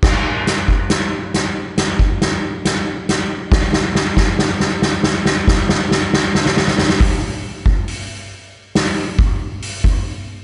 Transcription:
\new DrumStaff \with { instrumentName = "Drums" } \drummode { \time 4/4 \tempo 4 = 69 <cymc bd sn>8 <hh sn>16 bd16 <hh sn>8 <hh sn>8 <hh sn>16 bd16 <hh sn>8 <hh sn>8 <hh sn>8 | <bd sn>16 sn16 sn16 <bd sn>16 sn16 sn16 sn16 sn16 sn16 <bd sn>16 sn16 sn16 sn16 sn32 sn32 sn32 sn32 sn32 sn32 | <hho bd>8. bd16 hho4 <hho sn>8 bd8 hho16 bd8. | }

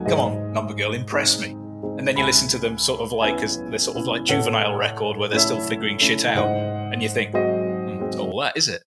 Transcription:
<<
  \new Staff \with { instrumentName = "Grand piano" } { \time 6/8 \key gis \phrygian \tempo 4. = 58 << { dis''2~ dis''8 r8 | b''4. gis''4 r8 | fis''4 r8 e''4 r8 | fis''4. dis''4. | } \\ { <gis' bis'>2~ <gis' bis'>8 r8 | <e'' gis''>4. <b' e''>4. | <a' cis''>4. <a' cis''>4. | <bis' dis''>4. <fis' bis'>4. | } >> }
  \new Staff \with { instrumentName = "Grand piano" } { \time 6/8 \key gis \phrygian gis,4. <gis bis dis'>4 <gis bis dis'>8 | cis,4. <b cis' e'>4 <b cis' e'>8 | a,4. <a cis' e'>4 <a cis' e'>8 | gis,4. <fis gis bis>4 <fis gis bis>8 | }
>>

